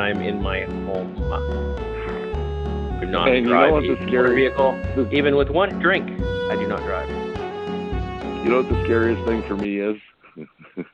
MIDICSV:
0, 0, Header, 1, 6, 480
1, 0, Start_track
1, 0, Key_signature, 3, "minor"
1, 0, Tempo, 557103
1, 1024, Time_signature, 9, 3, 24, 8
1, 8312, End_track
2, 0, Start_track
2, 0, Title_t, "Alto saxophone"
2, 0, Program_c, 0, 65
2, 0, Note_on_c, 0, 66, 77
2, 351, Note_on_c, 0, 69, 80
2, 364, Note_off_c, 0, 66, 0
2, 816, Note_off_c, 0, 69, 0
2, 1034, Note_on_c, 0, 71, 95
2, 1531, Note_on_c, 0, 69, 89
2, 1544, Note_off_c, 0, 71, 0
2, 2009, Note_on_c, 0, 68, 95
2, 2022, Note_off_c, 0, 69, 0
2, 2505, Note_on_c, 0, 66, 89
2, 2518, Note_off_c, 0, 68, 0
2, 2759, Note_on_c, 0, 68, 90
2, 2772, Note_off_c, 0, 66, 0
2, 2969, Note_off_c, 0, 68, 0
2, 2974, Note_on_c, 0, 71, 92
2, 3170, Note_on_c, 0, 73, 99
2, 3183, Note_off_c, 0, 71, 0
2, 5122, Note_off_c, 0, 73, 0
2, 5333, Note_on_c, 0, 71, 116
2, 5797, Note_off_c, 0, 71, 0
2, 5864, Note_on_c, 0, 69, 84
2, 6330, Note_on_c, 0, 68, 91
2, 6343, Note_off_c, 0, 69, 0
2, 6387, Note_on_c, 0, 66, 86
2, 6400, Note_off_c, 0, 68, 0
2, 6473, Note_on_c, 0, 68, 107
2, 6486, Note_off_c, 0, 66, 0
2, 6834, Note_on_c, 0, 66, 91
2, 6847, Note_off_c, 0, 68, 0
2, 7088, Note_on_c, 0, 68, 94
2, 7101, Note_off_c, 0, 66, 0
2, 7507, Note_off_c, 0, 68, 0
2, 7521, Note_on_c, 0, 69, 106
2, 7800, Note_on_c, 0, 71, 92
2, 7813, Note_off_c, 0, 69, 0
2, 8005, Note_on_c, 0, 69, 82
2, 8018, Note_off_c, 0, 71, 0
2, 8217, Note_off_c, 0, 69, 0
2, 8217, Note_on_c, 0, 69, 66
2, 8306, Note_off_c, 0, 69, 0
2, 8312, End_track
3, 0, Start_track
3, 0, Title_t, "Violin"
3, 0, Program_c, 1, 40
3, 5347, Note_on_c, 1, 71, 83
3, 5804, Note_off_c, 1, 71, 0
3, 5840, Note_on_c, 1, 69, 90
3, 6338, Note_on_c, 1, 68, 81
3, 6351, Note_off_c, 1, 69, 0
3, 6397, Note_on_c, 1, 66, 64
3, 6410, Note_off_c, 1, 68, 0
3, 6487, Note_on_c, 1, 68, 82
3, 6500, Note_off_c, 1, 66, 0
3, 6834, Note_on_c, 1, 66, 83
3, 6847, Note_off_c, 1, 68, 0
3, 7071, Note_on_c, 1, 68, 84
3, 7084, Note_off_c, 1, 66, 0
3, 7499, Note_off_c, 1, 68, 0
3, 7505, Note_on_c, 1, 69, 90
3, 7780, Note_on_c, 1, 71, 78
3, 7793, Note_off_c, 1, 69, 0
3, 8022, Note_on_c, 1, 69, 81
3, 8035, Note_off_c, 1, 71, 0
3, 8214, Note_off_c, 1, 69, 0
3, 8214, Note_on_c, 1, 69, 59
3, 8312, Note_off_c, 1, 69, 0
3, 8312, End_track
4, 0, Start_track
4, 0, Title_t, "Nylon-string guitar"
4, 0, Program_c, 2, 24
4, 108, Note_on_c, 2, 54, 61
4, 115, Note_on_c, 2, 61, 57
4, 116, Note_on_c, 2, 57, 51
4, 131, Note_on_c, 2, 66, 68
4, 296, Note_off_c, 2, 54, 0
4, 300, Note_off_c, 2, 61, 0
4, 301, Note_off_c, 2, 57, 0
4, 308, Note_off_c, 2, 66, 0
4, 580, Note_on_c, 2, 54, 62
4, 589, Note_on_c, 2, 57, 59
4, 592, Note_on_c, 2, 61, 53
4, 597, Note_on_c, 2, 66, 66
4, 760, Note_off_c, 2, 54, 0
4, 765, Note_off_c, 2, 57, 0
4, 766, Note_off_c, 2, 61, 0
4, 769, Note_off_c, 2, 66, 0
4, 797, Note_on_c, 2, 54, 58
4, 806, Note_on_c, 2, 57, 54
4, 806, Note_on_c, 2, 61, 62
4, 813, Note_on_c, 2, 66, 70
4, 974, Note_off_c, 2, 54, 0
4, 978, Note_off_c, 2, 61, 0
4, 979, Note_off_c, 2, 57, 0
4, 982, Note_off_c, 2, 66, 0
4, 1268, Note_on_c, 2, 54, 53
4, 1278, Note_on_c, 2, 57, 50
4, 1280, Note_on_c, 2, 62, 58
4, 1282, Note_on_c, 2, 66, 58
4, 1459, Note_off_c, 2, 54, 0
4, 1465, Note_off_c, 2, 57, 0
4, 1465, Note_off_c, 2, 62, 0
4, 1465, Note_off_c, 2, 66, 0
4, 1769, Note_on_c, 2, 54, 59
4, 1773, Note_on_c, 2, 57, 58
4, 1780, Note_on_c, 2, 62, 61
4, 1782, Note_on_c, 2, 66, 64
4, 1957, Note_off_c, 2, 54, 0
4, 1959, Note_off_c, 2, 57, 0
4, 1963, Note_off_c, 2, 62, 0
4, 1963, Note_off_c, 2, 66, 0
4, 2278, Note_on_c, 2, 57, 61
4, 2279, Note_on_c, 2, 54, 58
4, 2286, Note_on_c, 2, 62, 51
4, 2291, Note_on_c, 2, 66, 62
4, 2458, Note_off_c, 2, 57, 0
4, 2460, Note_off_c, 2, 54, 0
4, 2463, Note_off_c, 2, 62, 0
4, 2465, Note_off_c, 2, 66, 0
4, 2739, Note_on_c, 2, 54, 61
4, 2744, Note_on_c, 2, 57, 61
4, 2754, Note_on_c, 2, 62, 53
4, 2757, Note_on_c, 2, 66, 63
4, 2917, Note_off_c, 2, 54, 0
4, 2920, Note_off_c, 2, 57, 0
4, 2925, Note_off_c, 2, 62, 0
4, 2925, Note_off_c, 2, 66, 0
4, 2953, Note_on_c, 2, 54, 58
4, 2962, Note_on_c, 2, 57, 57
4, 2966, Note_on_c, 2, 62, 57
4, 2972, Note_on_c, 2, 66, 73
4, 3131, Note_off_c, 2, 54, 0
4, 3133, Note_off_c, 2, 57, 0
4, 3137, Note_off_c, 2, 62, 0
4, 3138, Note_off_c, 2, 66, 0
4, 3441, Note_on_c, 2, 54, 50
4, 3448, Note_on_c, 2, 57, 49
4, 3451, Note_on_c, 2, 61, 53
4, 3455, Note_on_c, 2, 66, 59
4, 3624, Note_off_c, 2, 54, 0
4, 3627, Note_off_c, 2, 57, 0
4, 3629, Note_off_c, 2, 61, 0
4, 3631, Note_off_c, 2, 66, 0
4, 3938, Note_on_c, 2, 54, 75
4, 3943, Note_on_c, 2, 57, 66
4, 3948, Note_on_c, 2, 61, 70
4, 3957, Note_on_c, 2, 66, 76
4, 4120, Note_off_c, 2, 54, 0
4, 4122, Note_off_c, 2, 57, 0
4, 4125, Note_off_c, 2, 61, 0
4, 4129, Note_off_c, 2, 66, 0
4, 4450, Note_on_c, 2, 54, 68
4, 4456, Note_on_c, 2, 57, 65
4, 4462, Note_on_c, 2, 61, 68
4, 4465, Note_on_c, 2, 66, 75
4, 4624, Note_off_c, 2, 54, 0
4, 4627, Note_off_c, 2, 57, 0
4, 4630, Note_off_c, 2, 61, 0
4, 4631, Note_off_c, 2, 66, 0
4, 4909, Note_on_c, 2, 54, 67
4, 4913, Note_on_c, 2, 57, 69
4, 4915, Note_on_c, 2, 61, 64
4, 4923, Note_on_c, 2, 66, 74
4, 5082, Note_off_c, 2, 54, 0
4, 5082, Note_off_c, 2, 57, 0
4, 5084, Note_off_c, 2, 61, 0
4, 5088, Note_off_c, 2, 66, 0
4, 5109, Note_on_c, 2, 54, 60
4, 5115, Note_on_c, 2, 57, 64
4, 5123, Note_on_c, 2, 61, 69
4, 5127, Note_on_c, 2, 66, 81
4, 5287, Note_off_c, 2, 54, 0
4, 5290, Note_off_c, 2, 57, 0
4, 5294, Note_off_c, 2, 61, 0
4, 5296, Note_off_c, 2, 66, 0
4, 5602, Note_on_c, 2, 54, 55
4, 5604, Note_on_c, 2, 57, 55
4, 5613, Note_on_c, 2, 61, 58
4, 5618, Note_on_c, 2, 66, 61
4, 5784, Note_off_c, 2, 57, 0
4, 5785, Note_off_c, 2, 54, 0
4, 5790, Note_off_c, 2, 61, 0
4, 5792, Note_off_c, 2, 66, 0
4, 6101, Note_on_c, 2, 54, 62
4, 6105, Note_on_c, 2, 57, 52
4, 6108, Note_on_c, 2, 61, 54
4, 6111, Note_on_c, 2, 66, 72
4, 6282, Note_off_c, 2, 54, 0
4, 6283, Note_off_c, 2, 57, 0
4, 6286, Note_off_c, 2, 61, 0
4, 6286, Note_off_c, 2, 66, 0
4, 6606, Note_on_c, 2, 54, 57
4, 6611, Note_on_c, 2, 57, 55
4, 6616, Note_on_c, 2, 61, 54
4, 6626, Note_on_c, 2, 66, 66
4, 6783, Note_off_c, 2, 54, 0
4, 6785, Note_off_c, 2, 57, 0
4, 6788, Note_off_c, 2, 61, 0
4, 6793, Note_off_c, 2, 66, 0
4, 7076, Note_on_c, 2, 54, 65
4, 7085, Note_on_c, 2, 57, 58
4, 7090, Note_on_c, 2, 61, 62
4, 7094, Note_on_c, 2, 66, 68
4, 7247, Note_off_c, 2, 54, 0
4, 7252, Note_off_c, 2, 57, 0
4, 7252, Note_off_c, 2, 61, 0
4, 7255, Note_off_c, 2, 66, 0
4, 7287, Note_on_c, 2, 54, 55
4, 7295, Note_on_c, 2, 57, 61
4, 7297, Note_on_c, 2, 61, 60
4, 7304, Note_on_c, 2, 66, 70
4, 7458, Note_off_c, 2, 54, 0
4, 7462, Note_off_c, 2, 57, 0
4, 7463, Note_off_c, 2, 61, 0
4, 7467, Note_off_c, 2, 66, 0
4, 7774, Note_on_c, 2, 54, 52
4, 7779, Note_on_c, 2, 57, 56
4, 7792, Note_on_c, 2, 61, 53
4, 7797, Note_on_c, 2, 66, 66
4, 7953, Note_off_c, 2, 54, 0
4, 7956, Note_off_c, 2, 57, 0
4, 7962, Note_off_c, 2, 61, 0
4, 7965, Note_off_c, 2, 66, 0
4, 8265, Note_on_c, 2, 54, 62
4, 8270, Note_on_c, 2, 61, 54
4, 8271, Note_on_c, 2, 57, 61
4, 8279, Note_on_c, 2, 66, 69
4, 8312, Note_off_c, 2, 54, 0
4, 8312, Note_off_c, 2, 57, 0
4, 8312, Note_off_c, 2, 61, 0
4, 8312, Note_off_c, 2, 66, 0
4, 8312, End_track
5, 0, Start_track
5, 0, Title_t, "Upright bass"
5, 0, Program_c, 3, 32
5, 0, Note_on_c, 3, 42, 68
5, 333, Note_off_c, 3, 42, 0
5, 333, Note_on_c, 3, 37, 81
5, 741, Note_off_c, 3, 37, 0
5, 1015, Note_on_c, 3, 38, 82
5, 1511, Note_off_c, 3, 38, 0
5, 1511, Note_on_c, 3, 33, 83
5, 1810, Note_off_c, 3, 33, 0
5, 2002, Note_on_c, 3, 38, 82
5, 2502, Note_off_c, 3, 38, 0
5, 2502, Note_on_c, 3, 33, 82
5, 2907, Note_off_c, 3, 33, 0
5, 3183, Note_on_c, 3, 42, 82
5, 3670, Note_off_c, 3, 42, 0
5, 3670, Note_on_c, 3, 37, 78
5, 3968, Note_off_c, 3, 37, 0
5, 4160, Note_on_c, 3, 42, 74
5, 4661, Note_off_c, 3, 42, 0
5, 4661, Note_on_c, 3, 37, 78
5, 5066, Note_off_c, 3, 37, 0
5, 5330, Note_on_c, 3, 42, 96
5, 5832, Note_off_c, 3, 42, 0
5, 5832, Note_on_c, 3, 37, 86
5, 6130, Note_off_c, 3, 37, 0
5, 6325, Note_on_c, 3, 42, 80
5, 6827, Note_off_c, 3, 42, 0
5, 6827, Note_on_c, 3, 37, 79
5, 7232, Note_off_c, 3, 37, 0
5, 7499, Note_on_c, 3, 42, 95
5, 7999, Note_off_c, 3, 42, 0
5, 7999, Note_on_c, 3, 37, 93
5, 8298, Note_off_c, 3, 37, 0
5, 8312, End_track
6, 0, Start_track
6, 0, Title_t, "Davul"
6, 131, Note_on_c, 9, 37, 65
6, 217, Note_off_c, 9, 37, 0
6, 238, Note_on_c, 9, 37, 26
6, 324, Note_off_c, 9, 37, 0
6, 355, Note_on_c, 9, 43, 74
6, 441, Note_off_c, 9, 43, 0
6, 483, Note_on_c, 9, 37, 25
6, 569, Note_off_c, 9, 37, 0
6, 609, Note_on_c, 9, 37, 65
6, 695, Note_off_c, 9, 37, 0
6, 817, Note_on_c, 9, 37, 63
6, 903, Note_off_c, 9, 37, 0
6, 933, Note_on_c, 9, 37, 29
6, 1019, Note_off_c, 9, 37, 0
6, 1023, Note_on_c, 9, 43, 80
6, 1109, Note_off_c, 9, 43, 0
6, 1172, Note_on_c, 9, 37, 23
6, 1259, Note_off_c, 9, 37, 0
6, 1305, Note_on_c, 9, 37, 66
6, 1392, Note_off_c, 9, 37, 0
6, 1427, Note_on_c, 9, 37, 25
6, 1513, Note_off_c, 9, 37, 0
6, 1528, Note_on_c, 9, 37, 73
6, 1614, Note_off_c, 9, 37, 0
6, 1665, Note_on_c, 9, 37, 27
6, 1751, Note_off_c, 9, 37, 0
6, 1800, Note_on_c, 9, 37, 67
6, 1886, Note_off_c, 9, 37, 0
6, 1914, Note_on_c, 9, 37, 27
6, 2000, Note_off_c, 9, 37, 0
6, 2020, Note_on_c, 9, 37, 68
6, 2106, Note_off_c, 9, 37, 0
6, 2159, Note_on_c, 9, 37, 22
6, 2245, Note_off_c, 9, 37, 0
6, 2289, Note_on_c, 9, 37, 61
6, 2375, Note_off_c, 9, 37, 0
6, 2400, Note_on_c, 9, 37, 25
6, 2486, Note_off_c, 9, 37, 0
6, 2503, Note_on_c, 9, 43, 75
6, 2590, Note_off_c, 9, 43, 0
6, 2625, Note_on_c, 9, 37, 24
6, 2711, Note_off_c, 9, 37, 0
6, 2740, Note_on_c, 9, 37, 61
6, 2826, Note_off_c, 9, 37, 0
6, 2976, Note_on_c, 9, 37, 58
6, 3062, Note_off_c, 9, 37, 0
6, 3075, Note_on_c, 9, 37, 23
6, 3161, Note_off_c, 9, 37, 0
6, 3196, Note_on_c, 9, 43, 83
6, 3282, Note_off_c, 9, 43, 0
6, 3332, Note_on_c, 9, 37, 19
6, 3418, Note_off_c, 9, 37, 0
6, 3463, Note_on_c, 9, 37, 52
6, 3550, Note_off_c, 9, 37, 0
6, 3682, Note_on_c, 9, 37, 72
6, 3768, Note_off_c, 9, 37, 0
6, 3811, Note_on_c, 9, 37, 25
6, 3897, Note_off_c, 9, 37, 0
6, 3952, Note_on_c, 9, 37, 67
6, 4038, Note_off_c, 9, 37, 0
6, 4063, Note_on_c, 9, 37, 25
6, 4149, Note_off_c, 9, 37, 0
6, 4171, Note_on_c, 9, 37, 63
6, 4171, Note_on_c, 9, 43, 62
6, 4258, Note_off_c, 9, 37, 0
6, 4258, Note_off_c, 9, 43, 0
6, 4315, Note_on_c, 9, 37, 26
6, 4401, Note_off_c, 9, 37, 0
6, 4441, Note_on_c, 9, 37, 72
6, 4527, Note_off_c, 9, 37, 0
6, 4547, Note_on_c, 9, 37, 24
6, 4634, Note_off_c, 9, 37, 0
6, 4658, Note_on_c, 9, 43, 71
6, 4745, Note_off_c, 9, 43, 0
6, 4794, Note_on_c, 9, 37, 27
6, 4880, Note_off_c, 9, 37, 0
6, 4917, Note_on_c, 9, 37, 63
6, 5004, Note_off_c, 9, 37, 0
6, 5023, Note_on_c, 9, 37, 27
6, 5109, Note_off_c, 9, 37, 0
6, 5124, Note_on_c, 9, 37, 58
6, 5210, Note_off_c, 9, 37, 0
6, 5233, Note_on_c, 9, 37, 26
6, 5319, Note_off_c, 9, 37, 0
6, 5333, Note_on_c, 9, 43, 83
6, 5420, Note_off_c, 9, 43, 0
6, 5617, Note_on_c, 9, 37, 62
6, 5703, Note_off_c, 9, 37, 0
6, 5735, Note_on_c, 9, 37, 27
6, 5821, Note_off_c, 9, 37, 0
6, 5839, Note_on_c, 9, 37, 73
6, 5925, Note_off_c, 9, 37, 0
6, 5971, Note_on_c, 9, 37, 27
6, 6057, Note_off_c, 9, 37, 0
6, 6119, Note_on_c, 9, 37, 64
6, 6205, Note_off_c, 9, 37, 0
6, 6233, Note_on_c, 9, 37, 26
6, 6319, Note_off_c, 9, 37, 0
6, 6338, Note_on_c, 9, 37, 78
6, 6424, Note_off_c, 9, 37, 0
6, 6475, Note_on_c, 9, 37, 27
6, 6561, Note_off_c, 9, 37, 0
6, 6611, Note_on_c, 9, 37, 73
6, 6697, Note_off_c, 9, 37, 0
6, 6718, Note_on_c, 9, 37, 25
6, 6804, Note_off_c, 9, 37, 0
6, 6825, Note_on_c, 9, 43, 84
6, 6911, Note_off_c, 9, 43, 0
6, 6958, Note_on_c, 9, 37, 27
6, 7044, Note_off_c, 9, 37, 0
6, 7077, Note_on_c, 9, 37, 73
6, 7163, Note_off_c, 9, 37, 0
6, 7294, Note_on_c, 9, 37, 72
6, 7380, Note_off_c, 9, 37, 0
6, 7403, Note_on_c, 9, 37, 29
6, 7489, Note_off_c, 9, 37, 0
6, 7512, Note_on_c, 9, 43, 81
6, 7598, Note_off_c, 9, 43, 0
6, 7648, Note_on_c, 9, 37, 21
6, 7734, Note_off_c, 9, 37, 0
6, 7783, Note_on_c, 9, 37, 64
6, 7869, Note_off_c, 9, 37, 0
6, 7894, Note_on_c, 9, 37, 24
6, 7980, Note_off_c, 9, 37, 0
6, 7990, Note_on_c, 9, 37, 79
6, 8077, Note_off_c, 9, 37, 0
6, 8132, Note_on_c, 9, 37, 27
6, 8218, Note_off_c, 9, 37, 0
6, 8265, Note_on_c, 9, 37, 79
6, 8312, Note_off_c, 9, 37, 0
6, 8312, End_track
0, 0, End_of_file